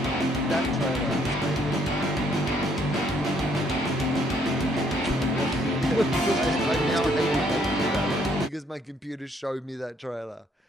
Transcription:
<<
  \new Staff \with { instrumentName = "Lead electric guitar" } { \time 4/4 \key f \mixolydian \tempo 4 = 197 r1 | r1 | r1 | r1 |
r1 | <f' f''>4. <a' a''>8 <a' a''>2 | <g' g''>2. r4 | }
  \new Staff \with { instrumentName = "Distorted electric guitar" } { \clef bass \time 4/4 \key f \mixolydian <f, c f a c'>2~ <f, c f a c'>8 <f, c f a c'>8 <f, c f a c'>4 | <g, d g bes d'>2~ <g, d g bes d'>8 <g, d g bes d'>8 <g, d g bes d'>4 | <g, d g bes d'>2~ <g, d g bes d'>8 <g, d g bes d'>8 <g, d g bes d'>4 | <f, c f a c'>2~ <f, c f a c'>8 <f, c f a c'>8 <f, c f a c'>4 |
<f, c f a c'>2~ <f, c f a c'>8 <f, c f a c'>8 <f, c f a c'>4 | <f, c f a c'>2.~ <f, c f a c'>8 <g, d g bes d'>8~ | <g, d g bes d'>2.~ <g, d g bes d'>8 r8 | }
  \new Staff \with { instrumentName = "Distorted electric guitar" } { \clef bass \time 4/4 \key f \mixolydian <f, c f>8 <f, c>8 <f, c>8 <f, c f>8 <f, c>8 <f, c>8 <f, c>8 <f, c>8 | <g, d g>8 <g, d>8 <g, d>8 <g, d>8 <g, d g>8 <g, d>8 <g, d>8 <g, d>8 | <g, d g>8 <g, d>8 <g, d>8 <g, d g>8 <g, d>8 <g, d>8 <g, d>8 <g, d>8 | <f, c f>8 <f, c>8 <f, c>8 <f, c>8 <f, c f>8 <f, c>8 <f, c>8 <f, c>8 |
<f, c f>8 <f, c>8 <f, c>8 <f, c f>8 <f, c>8 <f, c>8 <f, c>8 <f, c>8 | <f, c f>2.~ <f, c f>8 <g, d g>8~ | <g, d g>2.~ <g, d g>8 r8 | }
  \new Staff \with { instrumentName = "Overdriven electric guitar" } { \clef bass \time 4/4 \key f \mixolydian <f, c f>8 <f, c>8 <f, c>8 <f, c f>8 <f, c>8 <f, c>8 <f, c>8 <f, c>8 | <g, d g>8 <g, d>8 <g, d>8 <g, d>8 <g, d g>8 <g, d>8 <g, d>8 <g, d>8 | <g, d g>8 <g, d>8 <g, d>8 <g, d g>8 <g, d>8 <g, d>8 <g, d>8 <g, d>8 | <f, c f>8 <f, c>8 <f, c>8 <f, c>8 <f, c f>8 <f, c>8 <f, c>8 <f, c>8 |
<f, c f>8 <f, c>8 <f, c>8 <f, c f>8 <f, c>8 <f, c>8 <f, c>8 <f, c>8 | <f, c f>2.~ <f, c f>8 <g, d g>8~ | <g, d g>2.~ <g, d g>8 r8 | }
  \new Staff \with { instrumentName = "Picked electric bass" } { \clef bass \time 4/4 \key f \mixolydian f,,4 f,,8 f,,8 f,,8 f,8 f,,8 fis,,8 | g,,8 g,,8 g,,4 g,,8 g,,8 g,,8 g,,8 | g,,4 g,,8 g,,8 g,,8 g,8 g,,8 g,,8 | f,,8 f,,8 f,,4 f,,8 f,,8 f,,8 f,,8 |
f,,4 f,,8 f,,8 f,,8 f,8 f,,8 f,,8 | f,,8 f,,8 f,,8 f,,8 f,,8 f,,8 a,,8 g,,8 | g,,8 g,,8 g,,8 g,,8 g,,8 g,,8 g,,8 f,,8 | }
  \new DrumStaff \with { instrumentName = "Drums" } \drummode { \time 4/4 <cymc bd>8 sn8 <cymc bd>8 sn8 <cymc bd>8 sn8 <cymc bd>8 sn8 | <cymc bd>8 sn8 <cymc bd>8 sn8 <cymc bd>8 sn8 <cymc bd>8 sn8 | <cymc bd>8 sn8 <cymc bd>8 sn8 <cymc bd>8 sn8 <cymc bd>8 sn8 | <cymc bd>8 sn8 <cymc bd>8 sn8 <cymc bd>8 sn8 <cymc bd>8 sn8 |
<cymc bd>8 sn8 <cymc bd>8 sn8 <bd sn>4 <bd sn>8 sn8 | <cymc bd>8 sn8 <cymc bd>8 sn8 <cymc bd>8 sn8 <cymc bd>8 sn8 | <cymc bd>8 sn8 <cymc bd>8 sn8 <cymc bd>8 sn8 <cymc bd>8 sn8 | }
>>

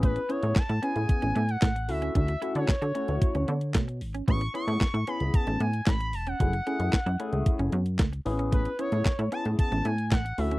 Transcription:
<<
  \new Staff \with { instrumentName = "Analog synth lead" } { \time 4/4 \key a \major \tempo 4 = 113 b'8 cis''8 a''8 gis''4~ gis''16 fis''8. e''8 | e''8. cis''2~ cis''8. r8 | cis'''8 cis'''4 b''8 a''8 gis''8 b''8 a''16 fis''16~ | fis''2~ fis''8. r4 r16 |
b'8 cis''4 a''8 a''8 gis''8 fis''8 e''8 | }
  \new Staff \with { instrumentName = "Tine electric piano" } { \time 4/4 \key a \major <b cis' e' gis'>8 <b cis' e' gis'>8 r8 <b cis' e' gis'>4 r4 <a cis' e' fis'>8~ | <a cis' e' fis'>8 <a cis' e' fis'>8 r8 <a cis' e' fis'>4 r4. | <b cis' e' gis'>16 r16 <b cis' e' gis'>8 r8 <b cis' e' gis'>4 r4. | <a cis' e' gis'>16 r16 <a cis' e' gis'>8 r8 <a cis' e' gis'>4 r4 <b cis' e' gis'>8~ |
<b cis' e' gis'>8 <b cis' e' gis'>8 r8 <b cis' e' gis'>4 r4 <a cis' e' fis'>8 | }
  \new Staff \with { instrumentName = "Clean electric guitar" } { \time 4/4 \key a \major a16 r16 cis'16 r8 e'16 cis'16 r8 cis'16 b16 r16 a16 r8 cis'16 | d'16 r16 e'16 r8 fis'16 cis'16 r8 cis'16 b16 r16 a16 r8 cis'16 | a16 r16 cis'16 r8 e'16 cis'16 r8 cis'16 b16 r16 a16 r8 cis'16 | fis16 r16 cis'16 r8 e'16 cis'16 r8 cis'16 b16 r16 a16 r8 cis'16 |
a16 r16 cis'16 r8 e'16 cis'16 r8 cis'16 b16 r16 a16 r8 cis'16 | }
  \new Staff \with { instrumentName = "Analog synth bass" } { \clef bass \time 4/4 \key a \major a,,8 r16 a,16 r16 a,16 r16 a,16 r16 a,,16 a,8 a,,8 d,8 | d,8 r16 d16 r16 d16 r16 d,16 r16 d,16 d8 b,8 gis,,8 | a,,8 r16 a,16 a,16 a,16 r16 cis,16 r16 a,,16 a,8 a,,8 e,,8 | fis,,8 r16 fis,16 r16 fis,16 r16 cis,16 r16 fis,,16 fis,8 cis,8 a,,8~ |
a,,8 r16 a,16 r16 a,16 r16 a,16 r16 a,,16 a,8 a,,8 d,8 | }
  \new DrumStaff \with { instrumentName = "Drums" } \drummode { \time 4/4 <hh bd>16 hh16 hh16 hh16 <hc hh bd sn>16 hh16 hh16 hh16 <hh bd>16 hh16 hh16 hh16 <hc hh bd sn>16 hh16 hho16 hh16 | <hh bd>16 hh16 hh16 hh16 <hc hh bd sn>16 hh16 hh16 hh16 <hh bd>16 hh16 hh16 hh16 <hc hh bd sn>16 hh16 hho16 hh16 | <hh bd>16 hh16 hh16 hh16 <hc hh bd sn>16 hh16 hh16 hh16 <hh bd>16 hh16 hh16 hh16 <hc hh bd sn>16 hh16 hho16 hh16 | <hh bd>16 hh16 hh16 hh16 <hc hh bd sn>16 hh16 hh16 hh16 <hh bd>16 hh16 hh16 hh16 <hc hh bd sn>16 hh16 hho16 hh16 |
<hh bd>16 hh16 hh16 hh16 <hc hh bd sn>16 hh16 hh16 hh16 <hh bd>16 hh16 hh16 hh16 <hc hh bd sn>16 hh16 hho16 hh16 | }
>>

